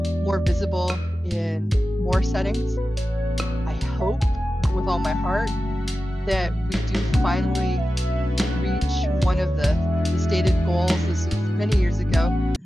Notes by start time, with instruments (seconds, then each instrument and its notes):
Already playing: fingered electric bass E2, tine electric piano E3 G#3 B3 D4 F#4, soft synth lead D5
0.05 closed hi-hat
0.47 kick, closed hi-hat
0.88 cross-stick, closed hi-hat
1.31 fingered electric bass G#2, closed hi-hat
1.71 fingered electric bass G#1, soft synth lead G#4, kick, closed hi-hat
2.09 tine electric piano E3 A3, analog synth pad B3 A4 C#5 F#5, kick, closed hi-hat
2.14 fingered electric bass A1, tine electric piano B3 C#4, soft synth lead A4
2.20 tine electric piano F#4
2.54 closed hi-hat
2.77 soft synth lead B4
2.97 soft synth lead C#5, closed hi-hat
3.38 cross-stick, closed hi-hat
3.81 fingered electric bass B1, closed hi-hat
4.00 soft synth lead E5
4.20 fingered electric bass E1, soft synth lead G#5, kick, closed hi-hat
4.59 tine electric piano E3 G#3, analog synth pad F#4, soft synth lead A5
4.63 fingered electric bass F#1, analog synth pad F#3 E5 F#5, tine electric piano A3 C#4, kick, closed hi-hat
4.69 tine electric piano F#4
5.04 closed hi-hat
5.47 closed hi-hat
5.88 closed hi-hat
6.31 fingered electric bass A1, closed hi-hat
6.72 fingered electric bass A1, snare, closed hi-hat
6.95 snare
7.09 tine electric piano C#3 A3
7.14 fingered electric bass B1, analog synth pad B3 A4 B4 C#5, tine electric piano B3 C#4 D4, soft synth lead F#5, kick, closed hi-hat
7.20 tine electric piano F#4
7.55 closed hi-hat
7.77 soft synth lead E5
7.97 soft synth lead E5, closed hi-hat
8.38 soft synth lead F#5, snare, closed hi-hat
8.81 fingered electric bass C#2, closed hi-hat
9.03 soft synth lead D5
9.22 fingered electric bass D2, soft synth lead C#5, kick, closed hi-hat
9.60 tine electric piano E3 G#3, analog synth pad E3 G#4 F#5
9.64 fingered electric bass E2, tine electric piano B3 D4, analog synth pad D4, soft synth lead E5, kick, closed hi-hat
9.70 tine electric piano F#4
10.05 closed hi-hat
10.47 kick, closed hi-hat
10.88 snare, closed hi-hat
11.31 fingered electric bass G#2, closed hi-hat
11.72 fingered electric bass G#1, kick, closed hi-hat
12.09 tine electric piano E3 A3, analog synth pad A3 F#4 B4
12.13 fingered electric bass A1, tine electric piano B3 C#4, analog synth pad C#5, soft synth lead F#5, kick, closed hi-hat
12.20 tine electric piano F4
12.26 tine electric piano F#4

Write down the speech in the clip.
more visible in more settings. I hope with all my heart that we do finally reach one of the the stated goals this was many years ago